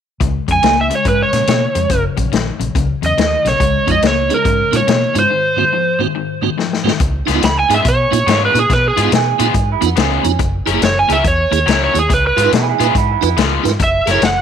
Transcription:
0.20 C#2 C#3 G#3, kick, closed hi-hat
0.48 F2 C#3 G#3, kick, closed hi-hat
0.52 G#5
0.63 C#2 C#3 A#3, snare, closed hi-hat
0.81 E5
0.90 C#3 G#3, closed hi-hat
0.95 C#5
1.05 G#2 C#3 G#3 B4, kick, closed hi-hat
1.23 C#5
1.33 A#2 C#3 G#3, snare, closed hi-hat
1.47 B2 C#3 A#3, snare, closed hi-hat
1.75 F2 C#3 G#3, closed hi-hat
1.90 F#1 F#2 C#3, kick, closed hi-hat
2.17 A#1 F#2 C#3, kick, closed hi-hat
2.32 A#1 F#2 D#3, snare, closed hi-hat
2.60 A#1 F#2 C#3, closed hi-hat
2.75 C#2 F#2 C#3, kick, closed hi-hat
3.02 E2 F#2 C#3 D#5, closed hi-hat
3.18 D#2 F#2 D#3, snare, closed hi-hat
3.45 B1 F#2 C#3 C#5, snare, closed hi-hat
3.60 C#2 C#3 G#3, kick, closed hi-hat
3.86 F2 C#3 G#3 B3 D#4 F4, kick, closed hi-hat
3.92 D#5
4.02 C#2 C#3 A#3, snare, closed hi-hat
4.07 C#5
4.29 C#3 G#3 B3 D#4 G#4, closed hi-hat
4.34 A#4
4.45 G#2 C#3 G#3, kick, closed hi-hat
4.71 A#2 C#3 G#3 B3 D#4 F4, closed hi-hat
4.76 C#5
4.87 B2 C#3 A#3, snare, closed hi-hat
5.14 G#2 C#3 G#3 B3 D#4 F4, closed hi-hat
5.19 C5
5.30 G#2 D#3
5.56 G#2 D#3 A#3 C4 F#4
5.73 G#2 F3
5.99 G#2 D#3 A#3 C4 F#4
6.15 G#2 D#3
6.42 G#2 D#3 A#3 C4 F#4
6.58 G#2 F3, snare
6.73 snare
6.83 G#2 D#3 A#3 C4 F#4, snare
7.00 C#2, muted overdriven electric guitar stroke, kick, closed hi-hat
7.25 C#2 C#3 G#3 B3 D#4 F4, snare, closed hi-hat
7.34 B3 D#4 F4
7.42 C#2 B5, muted overdriven electric guitar stroke, snare, closed hi-hat
7.59 G#5
7.69 G#2 C#3 G#3 B3 D#4 F4 G#4, closed hi-hat
7.74 E5
7.85 B2 C#5, muted overdriven electric guitar stroke, kick, closed hi-hat
8.11 A#2 B3 D#4 F4, muted overdriven electric guitar stroke, closed hi-hat
8.27 G#2 C#3 G#3 B3 F4, snare, closed hi-hat
8.46 B4
8.54 A#2 B3 D#4 F4, muted overdriven electric guitar stroke, closed hi-hat
8.59 G#4
8.70 B2 B4, muted overdriven electric guitar stroke, kick, snare, closed hi-hat
8.88 G#4
8.96 G#2 C#3 G#3 B3 D#4 F4, closed hi-hat
9.03 B3 D#4 F4
9.12 B2 G#4, muted overdriven electric guitar stroke, snare, closed hi-hat
9.39 A#2 C#3 G#3 B3 D#4 F4, closed hi-hat
9.54 G#2, muted overdriven electric guitar stroke, kick, closed hi-hat
9.72 E4
9.81 F2 B3 D#4 F4, muted overdriven electric guitar stroke, closed hi-hat
9.86 B3
9.96 C#2 C#3 G#3 B3 C#4 F4, snare, closed hi-hat
10.23 F2 B3 D#4 F4, muted overdriven electric guitar stroke, closed hi-hat
10.39 F#1, muted overdriven electric guitar stroke, kick, closed hi-hat
10.66 F#1 F#3 C#4 E4 G#4 A#4, closed hi-hat
10.74 A#3 E4 G#4
10.82 F#1 C#5, muted overdriven electric guitar stroke, snare, closed hi-hat
10.99 G#5
11.08 C#2 F#3 A#3 C#4 E4 G#4 A#4, closed hi-hat
11.13 E5
11.24 E2 C#5, muted overdriven electric guitar stroke, kick, closed hi-hat
11.51 D#2 A#3 E4 G#4, muted overdriven electric guitar stroke, closed hi-hat
11.66 C#2 F#3 C#4 E4 A#4, snare, closed hi-hat
11.84 C#5
11.94 D#2 A#3 E4 G#4, muted overdriven electric guitar stroke, closed hi-hat
11.99 G#4
12.09 C#2, muted overdriven electric guitar stroke, kick, closed hi-hat
12.14 B4
12.27 B4
12.36 G#2 C#3 G#3 B3 F4 B4, closed hi-hat
12.44 D#4 F4 B4
12.52 B2 E4 G#4, muted overdriven electric guitar stroke, snare, closed hi-hat
12.69 E4 G#4
12.79 A#2 C#3 G#3 B3 D#4 F4 B4, closed hi-hat
12.83 E4 G#4
12.95 G#2 B3 E4, muted overdriven electric guitar stroke, kick, closed hi-hat
13.11 B3 E4
13.21 F2 B3 D#4 F4 B4, muted overdriven electric guitar stroke, closed hi-hat
13.26 E4
13.37 C#2 C#3 G#3 B3 F4, snare, closed hi-hat
13.63 G#2 D#4 F4 B4, muted overdriven electric guitar stroke, snare, closed hi-hat
13.79 F#1, muted overdriven electric guitar stroke, kick, closed hi-hat
13.84 E5
14.06 F#1 F#3 C#4 E4 G#4 A#4, snare, closed hi-hat
14.11 E4 G#4 A#4 C#5
14.22 F#1 F#5, muted overdriven electric guitar stroke, snare, closed hi-hat

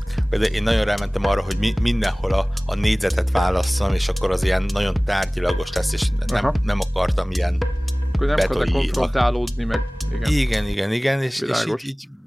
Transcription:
0.06 F1
0.18 kick
0.45 closed hi-hat
0.71 kick
0.98 F1, closed hi-hat
1.24 kick, cross-stick
1.51 G#1, closed hi-hat
1.77 F1, kick
2.04 closed hi-hat
2.19 F1
2.31 kick
2.57 closed hi-hat
2.84 kick
3.10 C2, closed hi-hat
3.37 kick, cross-stick
3.63 closed hi-hat
3.90 F1, kick
4.16 closed hi-hat
4.31 F1
4.43 kick
4.70 closed hi-hat
4.96 kick
5.23 F1, closed hi-hat
5.49 kick, cross-stick
5.76 G#1, closed hi-hat
6.02 F1, kick
6.29 closed hi-hat
6.44 F1
6.55 kick
6.82 closed hi-hat
7.08 kick
7.35 C2, closed hi-hat
7.62 kick, cross-stick
7.88 closed hi-hat
8.15 F1, kick
8.41 closed hi-hat
8.56 F1
8.68 kick
8.94 closed hi-hat
9.21 kick
9.47 F1, closed hi-hat
9.74 kick, cross-stick
10.01 G#1, closed hi-hat
10.27 F1, kick
10.54 closed hi-hat
10.68 F1

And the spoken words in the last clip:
például én nagyon rámentem arra, hogy mi, mindenhol a, a négyzetet válasszam, és akkor az ilyen nagyon tárgyilagos lesz, és nem, nem akartam ilyen Akkor nem konfrontálódni, meg igen. Igen, igen, igen, és, és így, így,